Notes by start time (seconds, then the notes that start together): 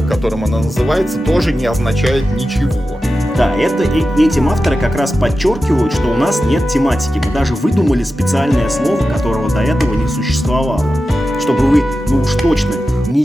Already playing: D3 A3 B3
0.13 kick, shaker
0.30 shaker
0.45 D2, shaker
0.63 shaker
0.76 G1 G3 A3 B3 D4 F#4 B4 F#5, kick, shaker
0.95 shaker
1.11 shaker
1.25 G1 A3 B3 D4 F#4, shaker
1.42 kick, shaker
1.59 shaker
1.74 G1, shaker
1.91 shaker
2.06 finger snap, kick, shaker
2.23 G1
2.39 shaker
2.55 B1, shaker
2.71 kick, shaker
2.88 shaker
3.02 B1 A3 B3 D4 F#4, shaker
3.20 shaker
3.29 C#5
3.34 E1 E3 G3 B3 D4 F#4 B4, kick, shaker
3.68 shaker
3.83 E1 G3 B3 D4 F#4, shaker
4.00 B4, kick, shaker
4.17 shaker
4.32 E1 G4, shaker
4.49 shaker
4.64 finger snap, kick, shaker
4.81 E1
4.97 shaker
5.14 G1, shaker
5.29 kick, shaker
5.46 shaker
5.62 D2 D3 B3 A4, shaker
5.78 shaker
5.93 D2 A3 B3 E4 F#4 B4, kick, shaker
6.27 shaker
6.41 D2 A3 B3 E4 F#4, shaker
6.58 B4, kick, shaker
6.75 shaker
6.90 D2 F#4, shaker
7.08 shaker
7.23 finger snap, kick, shaker
7.39 D2
7.56 shaker
7.71 F#2, shaker
7.87 kick, shaker
8.04 shaker
8.19 F#2 B4, shaker
8.37 shaker
8.50 B1 D3 A3 C#4 D4 F#4 C#5, kick, shaker
8.85 shaker
8.99 B1 A3 C#4 D4 F#4, shaker
9.11 D5
9.16 C#5, kick, shaker
9.33 shaker
9.48 B1 B4, shaker
9.66 shaker
9.80 finger snap, kick, shaker
9.97 B1
10.14 shaker
10.29 D2, shaker
10.45 kick, shaker
10.63 shaker
10.77 D2 A4, shaker
10.95 shaker
11.08 G1 G3 A3 B3 D4 F#4 B4, kick, shaker
11.27 shaker
11.43 shaker
11.57 G1 A3 B3 D4 F#4, shaker
11.74 kick, shaker
11.92 shaker
12.06 G1 B4, shaker
12.24 shaker
12.39 finger snap, kick, shaker
12.55 G1, shaker
12.72 shaker
12.88 B1, shaker
13.05 shaker